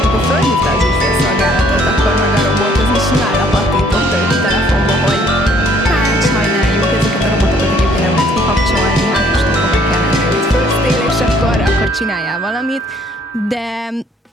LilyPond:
<<
  \new Staff \with { instrumentName = "Glockenspiel" } { \time 5/4 \key g \lydian \tempo 4 = 155 r4 b''8 d'''8 b'''8 a'''4 g'''8 fis'''8 e'''8 | d'''2 r2. | f'''4 g'''8 a'''4 r8 e'''8 f'''8 g'''4 | a'''8 cis''''4 a'''2. r8 |
r4 b''8 d'''8 b'''8 a'''4 g'''8 fis'''8 e'''8 | d'''2 r2. | g'''8 r1 r8 | }
  \new Staff \with { instrumentName = "Clean electric guitar" } { \time 5/4 \key g \lydian cis''4 b'8 a'8 b'8 a'4 d''8 cis''8 b'8 | a'4 b'8 g'8 b'8 cis''4 d''8 d''8 b'8 | c''4 b'8 a'8 b'8 a'4 d''8 c''8 b'8 | a'4 b'8 g'8 b'8 cis''4 e''8 e''8 cis''8 |
cis''4 b'8 a'8 b'8 a'4 d''8 cis''8 b'8 | a'4 b'8 g'8 b'8 cis''4 e''8 e''8 cis''8 | g'8 r1 r8 | }
  \new Staff \with { instrumentName = "Overdriven electric guitar" } { \clef bass \time 5/4 \key g \lydian <e g b e'>4. <e g b e'>4. <e g b e'>2 | <g, d g b d'>4. <g, d g b d'>4. <g, d g b d'>2 | <f a c' f'>4. <f a c' f'>4. <f a c' f'>2 | <a, e g cis' e'>4. <a, e g cis' e'>4. <a, e g cis' e'>2 |
<e g b e'>4. <e g b e'>4. <e g b e'>2 | <a, e g cis' e'>4. <a, e g cis' e'>4. <a, e g cis' e'>2 | <g, d g b d'>8 r1 r8 | }
  \new Staff \with { instrumentName = "Fingered electric bass" } { \clef bass \time 5/4 \key g \lydian e,,8 e,4 e,,8 e,,4. e,,8 e,,4 | g,,2 g,,4. g,,8 g,,4 | f,,8 f,4 f,,8 f,,4. f,,8 g,,4 | a,,2 a,,4. a,,8 fis,,4 |
e,,8 e,4 e,,8 e,,4. e,,8 g,,4 | a,,2 a,,4. a,,8 a,,4 | g,,8 r1 r8 | }
  \new DrumStaff \with { instrumentName = "Drums" } \drummode { \time 5/4 <bd cymr>8 <cymr sn>8 <cymr sn>8 <cymr sn>8 <bd cymr>8 cymr8 <cymr sn>8 cymr8 <bd cymr>8 cymr8 | <bd cymr>8 cymr8 <cymr sn>8 cymr8 <bd cymr sn>8 cymr8 <cymr sn>8 cymr8 \tuplet 3/2 { <bd sn>8 bd8 bd8 } | <cymc bd>8 cymr8 <cymr sn>8 cymr8 <bd cymr>8 <cymr sn>8 <cymr sn>8 cymr8 <bd cymr>8 cymr8 | <bd cymr>8 cymr8 <cymr sn>8 cymr8 <bd cymr sn>8 cymr8 <cymr sn>8 cymr8 <bd cymr>8 cymr8 |
<bd cymr>8 cymr8 <cymr sn>8 cymr8 <bd cymr>8 <cymr sn>8 <cymr sn>8 cymr8 <bd cymr>8 cymr8 | <bd cymr>8 cymr8 <cymr sn>8 cymr8 <bd cymr sn>8 cymr8 <cymr sn>8 cymr8 \tuplet 3/2 { <bd sn>8 toml8 tomfh8 } | <cymc bd>4 r4 r4 r4 r4 | }
>>